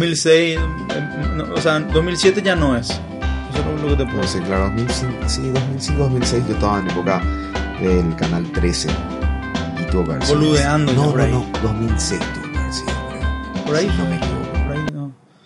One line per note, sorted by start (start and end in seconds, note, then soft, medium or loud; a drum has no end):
0.56 0.74 C2 medium
0.56 0.75 C3 medium
0.56 1.21 C3 medium
0.56 0.75 G3 medium
0.56 0.91 C5 loud
0.56 kick loud
0.56 closed hi-hat medium
0.77 0.89 C3 medium
0.77 0.89 G3 medium
0.77 muted upright bass stroke medium
0.77 closed hi-hat medium
0.88 1.07 G2 medium
0.88 1.09 C3 medium
0.88 1.09 E3 medium
0.88 1.09 G3 medium
0.88 1.09 A3 loud
0.88 1.09 C4 medium
0.88 1.08 E4 medium
0.88 1.24 G5 medium
0.88 snare loud
0.88 closed hi-hat medium
1.10 1.21 A2 medium
1.10 1.21 C3 medium
1.10 1.22 A3 medium
1.10 1.23 C4 soft
1.10 1.22 E4 medium
1.10 closed hi-hat medium
1.22 1.86 G2 medium
1.22 1.40 A2 medium
1.22 1.42 C3 medium
1.22 1.42 G3 medium
1.22 1.58 E5 loud
1.22 kick loud
1.22 closed hi-hat medium
1.43 1.54 E2 medium
1.43 1.55 C3 medium
1.43 1.55 G3 medium
1.43 closed hi-hat medium
1.55 1.74 G2 medium
1.55 1.75 C3 medium
1.55 1.76 E3 medium
1.55 1.76 G3 medium
1.55 1.76 A3 medium
1.55 1.77 C4 medium
1.55 1.75 E4 medium
1.55 1.91 D5 medium
1.55 snare loud
1.55 closed hi-hat medium
1.76 1.88 C3 medium
1.76 1.89 A3 medium
1.76 1.89 C4 soft
1.76 1.88 E4 medium
1.76 muted upright bass stroke medium
1.76 closed hi-hat medium
1.88 2.07 A2 medium
1.88 2.53 C3 medium
1.88 2.09 C3 medium
1.88 2.09 G3 medium
1.88 2.22 C5 medium
1.88 kick loud
1.88 closed hi-hat medium
2.11 2.22 C3 medium
2.11 2.22 G3 medium
2.11 muted upright bass stroke medium
2.11 closed hi-hat medium
2.23 2.40 A2 medium
2.23 2.42 C3 medium
2.23 2.43 E3 medium
2.23 2.43 G3 medium
2.23 2.42 A3 loud
2.23 2.44 C4 medium
2.23 2.43 E4 medium
2.23 2.45 D5 medium
2.23 snare loud
2.23 closed hi-hat medium
2.44 2.55 C3 medium
2.44 2.56 A3 medium
2.44 2.57 C4 soft
2.44 2.56 E4 medium
2.44 2.76 C5 medium
2.44 muted upright bass stroke medium
2.44 closed hi-hat medium
2.56 2.73 G2 medium
2.56 3.20 G2 medium
2.56 2.75 C3 medium
2.56 2.76 G3 medium
2.56 kick loud
2.56 closed hi-hat medium
2.77 2.88 C3 medium
2.77 2.89 G3 medium
2.77 muted upright bass stroke medium
2.77 closed hi-hat medium
2.89 3.07 E2 medium
2.89 3.08 C3 medium
2.89 3.09 E3 medium
2.89 3.10 G3 medium
2.89 3.08 A3 medium
2.89 3.10 C4 medium
2.89 3.08 E4 medium
2.89 snare loud
2.89 closed hi-hat medium
3.09 3.21 C3 medium
3.09 3.22 A3 medium
3.09 3.22 C4 soft
3.09 3.21 E4 medium
3.09 muted upright bass stroke medium
3.09 closed hi-hat medium
3.21 3.37 C2 medium
3.21 3.86 C3 medium
3.21 3.41 C3 medium
3.21 3.42 G3 loud
3.21 3.54 G4 medium
3.21 kick loud
3.21 crash medium
3.43 3.55 C3 medium
3.43 3.55 G3 medium
3.43 muted upright bass stroke medium
3.43 closed hi-hat medium
3.54 3.70 F2 medium
3.54 3.75 C3 medium
3.54 3.87 E3 medium
3.54 3.87 G3 medium
3.54 3.75 A3 medium
3.54 3.88 C4 medium
3.54 3.88 E4 medium
3.54 3.87 A4 medium
3.54 kick medium
3.54 snare loud
3.54 closed hi-hat medium
3.77 3.88 C3 medium
3.77 3.88 A3 medium
3.77 muted upright bass stroke medium
3.77 snare soft
3.77 closed hi-hat medium
3.87 4.03 C2 medium
3.87 4.53 G2 medium
3.87 4.08 C3 medium
3.87 4.08 A3 medium
3.87 4.10 G4 medium
3.87 kick loud
3.87 snare soft
3.87 closed hi-hat medium
4.08 4.21 C3 medium
4.08 4.21 A3 medium
4.08 4.18 C5 medium
4.08 muted upright bass stroke medium
4.08 closed hi-hat medium
4.19 4.37 E2 medium
4.19 4.41 C3 medium
4.19 4.42 E3 medium
4.19 4.41 G3 loud
4.19 4.43 G3 medium
4.19 4.42 C4 loud
4.19 4.41 E4 loud
4.19 4.41 C5 medium
4.19 snare loud
4.19 closed hi-hat medium
4.41 4.54 C3 medium
4.41 4.54 G3 medium
4.41 4.55 C4 soft
4.41 4.54 E4 medium
4.41 4.52 D5 medium
4.41 muted upright bass stroke medium
4.41 snare soft
4.41 closed hi-hat medium
4.53 4.70 G2 medium
4.53 5.19 C3 medium
4.53 4.75 C3 medium
4.53 4.75 G3 loud
4.53 4.87 E5 loud
4.53 kick loud
4.53 closed hi-hat medium
4.76 4.84 A2 medium
4.76 4.87 C3 medium
4.76 4.88 G3 medium
4.76 snare soft
4.76 closed hi-hat medium
4.87 5.07 C3 medium
4.87 5.03 C3 medium
4.87 5.09 E3 medium
4.87 5.09 G3 medium
4.87 5.08 A3 medium
4.87 5.09 C4 medium
4.87 5.08 E4 medium
4.87 5.03 C5 medium
4.87 kick medium
4.87 snare loud
4.87 closed hi-hat medium
5.03 5.09 E5 medium
5.09 5.20 C3 medium
5.09 5.21 A3 medium
5.09 5.22 C4 medium
5.09 5.21 E4 medium
5.09 5.22 D5 loud
5.09 muted upright bass stroke medium
5.09 closed hi-hat medium
5.22 5.54 A2 medium
5.22 5.36 A2 medium
5.22 5.41 C3 medium
5.22 5.41 A3 medium
5.22 5.55 E5 medium
5.22 kick loud
5.22 closed hi-hat medium
5.43 5.54 C3 medium
5.43 5.54 A3 medium
5.43 muted upright bass stroke medium
5.43 closed hi-hat medium
5.55 5.87 G2 medium
5.55 5.70 G2 medium
5.55 5.74 C3 medium
5.55 5.74 G3 medium
5.55 snare loud
5.55 closed hi-hat medium
5.77 5.88 C3 medium
5.77 5.88 G3 medium
5.77 closed hi-hat medium
5.88 6.03 F1 medium
5.88 6.52 F2 medium
5.88 6.08 F2 medium
5.88 6.08 C3 medium
5.88 6.21 G4 medium
5.88 kick loud
5.88 closed hi-hat medium
6.10 6.21 F2 medium
6.10 6.21 C3 medium
6.10 closed hi-hat medium
6.20 6.36 A1 loud
6.20 6.41 F2 medium
6.20 6.41 D3 loud
6.20 6.41 F3 medium
6.20 6.41 A3 medium
6.20 6.42 C4 medium
6.20 6.41 F4 medium
6.20 6.52 A4 medium
6.20 kick medium
6.20 snare loud
6.20 closed hi-hat medium
6.42 6.54 F2 medium
6.42 6.54 D3 medium
6.42 6.55 C4 medium
6.42 6.54 F4 medium
6.42 muted upright bass stroke medium
6.42 closed hi-hat medium
6.53 6.70 F1 medium
6.53 6.74 F2 medium
6.53 6.74 D3 medium
6.53 6.87 E3 medium
6.53 6.74 G4 medium
6.53 kick loud
6.53 closed hi-hat medium
6.74 6.87 F2 medium
6.74 6.87 D3 medium
6.74 6.85 C5 medium
6.74 muted upright bass stroke medium
6.74 closed hi-hat medium
6.86 7.03 A1 medium
6.86 7.07 F2 medium
6.86 7.07 C3 medium
6.86 7.20 F3 medium
6.86 7.06 C5 medium
6.86 snare loud
6.86 closed hi-hat loud
7.06 7.20 F2 medium
7.06 7.21 C3 medium
7.06 7.19 D5 medium
7.06 snare soft
7.06 closed hi-hat medium
7.19 7.36 G1 medium
7.19 7.40 G2 medium
7.19 7.41 D3 loud
7.19 7.54 G3 medium
7.19 7.51 E5 loud
7.19 kick loud
7.19 closed hi-hat medium
7.43 7.51 E2 medium
7.43 7.53 G2 medium
7.43 7.54 D3 medium
7.43 closed hi-hat medium
7.53 7.74 G2 medium
7.53 7.70 G2 medium
7.53 7.74 E3 loud
7.53 7.87 G3 medium
7.53 7.87 B3 medium
7.53 7.88 F4 medium
7.53 7.74 B4 medium
7.53 kick medium
7.53 snare loud
7.53 closed hi-hat medium
7.74 7.86 G2 medium
7.74 7.87 E3 medium
7.74 7.86 D5 loud
7.74 muted upright bass stroke medium
7.74 closed hi-hat medium
7.86 8.03 F2 medium
7.86 8.07 G2 medium
7.86 8.07 E3 medium
7.86 8.20 E3 medium
7.86 8.21 E5 medium
7.86 kick loud
7.86 snare soft
7.86 closed hi-hat medium
8.09 8.20 G2 medium
8.09 8.20 E3 medium
8.09 closed hi-hat medium
8.22 8.37 B1 medium
8.22 8.41 G2 medium
8.22 8.41 D3 medium
8.22 8.54 D3 medium
8.22 snare loud
8.22 closed hi-hat medium
8.43 8.54 G2 medium
8.43 8.54 D3 medium
8.43 muted upright bass stroke medium
8.43 snare soft
8.43 closed hi-hat medium
8.54 8.70 C2 medium
8.54 9.19 C3 medium
8.54 8.74 C3 medium
8.54 8.75 G3 medium
8.54 8.88 G4 medium
8.54 kick loud
8.54 closed hi-hat medium
8.75 8.87 C3 medium
8.75 8.87 G3 medium
8.75 muted upright bass stroke medium
8.75 closed hi-hat medium
8.88 9.03 F2 medium
8.88 9.07 C3 medium
8.88 9.08 E3 medium
8.88 9.09 G3 medium
8.88 9.08 A3 medium
8.88 9.09 C4 medium
8.88 9.08 E4 medium
8.88 9.19 A4 medium
8.88 kick medium
8.88 snare loud
8.88 closed hi-hat medium
9.09 9.20 C3 medium
9.09 9.21 A3 medium
9.09 9.22 C4 soft
9.09 9.21 E4 medium
9.09 snare soft
9.09 closed hi-hat medium
9.21 9.36 C2 medium
9.21 9.86 G2 medium
9.21 9.41 C3 medium
9.21 9.41 A3 medium
9.21 9.44 G4 medium
9.21 kick loud
9.21 closed hi-hat medium
9.42 9.54 C3 medium
9.42 9.54 A3 medium
9.42 9.53 C5 medium
9.42 muted upright bass stroke medium
9.42 closed hi-hat medium
9.54 9.70 E2 medium
9.54 9.74 C3 medium
9.54 9.75 E3 medium
9.54 9.75 G3 medium
9.54 9.76 C4 medium
9.54 9.75 E4 loud
9.54 9.60 C5 medium
9.54 snare loud
9.54 closed hi-hat medium
9.75 9.87 C3 medium
9.75 9.88 G3 medium
9.75 9.89 C4 soft
9.75 9.88 E4 medium
9.75 9.89 D5 medium
9.75 muted upright bass stroke medium
9.75 snare soft
9.75 closed hi-hat medium
9.87 10.02 G2 loud
9.87 10.52 C3 medium
9.87 10.07 C3 medium
9.87 10.08 G3 medium
9.87 10.22 E5 loud
9.87 kick loud
9.87 closed hi-hat medium
10.09 10.18 A2 medium
10.09 10.21 C3 medium
10.09 10.21 G3 medium
10.09 closed hi-hat medium
10.21 10.36 C3 medium
10.21 10.41 C3 medium
10.21 10.41 E3 medium
10.21 10.42 G3 medium
10.21 10.41 A3 loud
10.21 10.42 C4 medium
10.21 10.41 E4 medium
10.21 10.28 C5 medium
10.21 kick medium
10.21 snare loud
10.21 closed hi-hat medium
10.42 10.54 C3 medium
10.42 10.54 A3 medium
10.42 10.55 C4 medium
10.42 10.54 E4 medium
10.42 10.55 D5 loud
10.42 muted upright bass stroke medium
10.42 closed hi-hat medium
10.54 11.18 G2 medium
10.54 10.69 A2 medium
10.54 10.74 C3 medium
10.54 10.75 A3 medium
10.54 10.86 E5 medium
10.54 kick loud
10.54 snare soft
10.54 closed hi-hat medium
10.75 10.87 C3 medium
10.75 10.87 A3 medium
10.75 muted upright bass stroke medium
10.75 closed hi-hat medium
10.87 11.03 F1 medium
10.87 11.08 C3 medium
10.87 11.08 E3 medium
10.87 11.08 G3 loud
10.87 11.08 G3 medium
10.87 11.08 C4 medium
10.87 11.08 E4 medium
10.87 snare loud
10.87 closed hi-hat medium
11.09 11.21 C3 medium
11.09 11.21 G3 medium
11.09 11.21 C4 soft
11.09 11.21 E4 medium
11.09 closed hi-hat medium
11.21 11.36 G1 medium
11.21 11.41 G2 medium
11.21 11.41 D3 loud
11.21 11.52 G3 medium
11.21 11.52 G4 medium
11.21 kick loud
11.21 closed hi-hat medium
11.42 11.54 G2 medium
11.42 11.54 D3 medium
11.42 muted upright bass stroke medium
11.42 snare soft
11.42 closed hi-hat medium
11.53 11.69 C2 medium
11.53 11.74 G2 medium
11.53 11.74 E3 medium
11.53 11.74 G3 medium
11.53 11.75 B3 medium
11.53 11.73 F4 medium
11.53 11.86 A4 medium
11.53 kick medium
11.53 snare loud
11.53 closed hi-hat medium
11.75 11.86 G2 medium
11.75 11.87 E3 medium
11.75 11.88 B3 soft
11.75 11.87 F4 medium
11.75 muted upright bass stroke medium
11.75 closed hi-hat medium
11.88 12.03 G1 medium
11.88 12.07 G2 medium
11.88 12.07 E3 medium
11.88 12.20 E3 medium
11.88 12.11 G4 medium
11.88 kick loud
11.88 closed hi-hat medium
12.09 12.19 G2 medium
12.09 12.20 E3 medium
12.09 12.16 B4 medium
12.09 muted upright bass stroke medium
12.09 closed hi-hat medium
12.20 12.36 B1 medium
12.20 12.40 G2 medium
12.20 12.40 D3 medium
12.20 12.53 D3 medium
12.20 12.44 B4 medium
12.20 snare loud
12.20 closed hi-hat medium
12.42 12.53 G2 medium
12.42 12.53 D3 medium
12.42 12.55 D5 loud
12.42 closed hi-hat medium
12.54 12.69 C2 medium
12.54 13.18 C3 medium
12.54 12.73 C3 medium
12.54 12.73 G3 medium
12.54 12.88 C5 loud
12.54 kick loud
12.54 closed hi-hat medium
12.76 12.84 A2 medium
12.76 12.87 C3 medium
12.76 12.87 G3 medium
12.76 closed hi-hat medium
12.86 13.07 C3 medium
12.86 13.03 C3 medium
12.86 13.19 E3 medium
12.86 13.20 G3 medium
12.86 13.07 A3 loud
12.86 13.20 C4 medium
12.86 13.20 E4 medium
12.86 13.10 C5 medium
12.86 kick medium
12.86 snare loud
12.86 closed hi-hat medium
13.09 13.20 C3 medium
13.09 13.20 A3 medium
13.09 13.22 D5 loud
13.09 muted upright bass stroke medium
13.09 closed hi-hat medium
13.21 13.85 G2 medium
13.21 13.36 A2 medium
13.21 13.40 C3 medium
13.21 13.41 A3 medium
13.21 13.53 C5 medium
13.21 kick loud
13.21 closed hi-hat medium
13.43 13.54 C3 medium
13.43 13.54 A3 medium
13.43 muted upright bass stroke medium
13.43 closed hi-hat medium
13.54 13.69 G2 medium
13.54 13.74 C3 medium
13.54 13.74 E3 medium
13.54 13.75 G3 medium
13.54 13.74 G3 medium
13.54 13.75 C4 loud
13.54 13.74 E4 medium
13.54 snare medium
13.66 snare medium
13.75 13.87 C3 medium
13.75 13.87 G3 medium
13.75 13.88 C4 soft
13.75 13.87 E4 medium
13.75 muted upright bass stroke medium
13.75 snare loud
13.88 14.03 C2 medium
13.88 14.52 C3 medium
13.88 14.07 C3 medium
13.88 14.07 G3 loud
13.88 14.08 G4 medium
13.88 kick loud
13.88 crash loud
14.09 14.20 C3 medium
14.09 14.21 G3 medium
14.09 14.22 G4 medium
14.09 muted upright bass stroke medium
14.09 closed hi-hat medium
14.21 14.36 F2 medium
14.21 14.41 C3 medium
14.21 14.41 E3 medium
14.21 14.42 G3 medium
14.21 14.41 A3 loud
14.21 14.42 C4 medium
14.21 14.41 E4 medium
14.21 14.54 A4 medium
14.21 kick medium
14.21 snare loud
14.21 closed hi-hat medium
14.42 14.54 C3 medium
14.42 14.54 A3 medium
14.42 14.55 C4 medium
14.42 14.54 E4 medium
14.42 muted upright bass stroke medium
14.42 snare soft
14.42 closed hi-hat medium
14.54 14.69 C2 medium
14.54 14.89 G2 medium
14.54 14.74 C3 medium
14.54 14.74 A3 medium
14.54 14.76 G4 medium
14.54 kick loud
14.54 snare soft
14.54 closed hi-hat medium
14.75 14.87 C3 medium
14.75 14.87 A3 medium
14.75 14.85 C5 loud
14.75 muted upright bass stroke medium
14.75 closed hi-hat medium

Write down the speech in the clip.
2006, eh, no, o sea, 2007 ya no es. Eso es lo, lo que te puedo No, sí, claro, 2005, sí, 2005, 2006 yo estaba en época del canal 13 y tuvo que haber sido. Boludeando ya no, por no, ahí. no, 2006 tuvo que haber sido, creo. Por ahí Si fue. No me equivoco. Por ahí no.